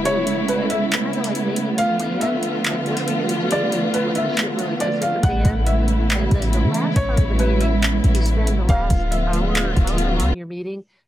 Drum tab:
HH |x-x-x-x-x-xxx-x-|x-x-x-x-x-xxx-x-|x-x-x-x-x-x-x-x-|x-x-x-x-x-xxx-x-|
CP |--------x-------|--------x-------|--------x-------|--------x-------|
BD |----------------|----------------|----------------|o-o-------o-----|

HH |x-x-x-x-x-xxx-x-|x-x-x-x-x-xxx-x-|
CP |--------x-------|--------x-------|
BD |o-o-------------|o-o-------o-----|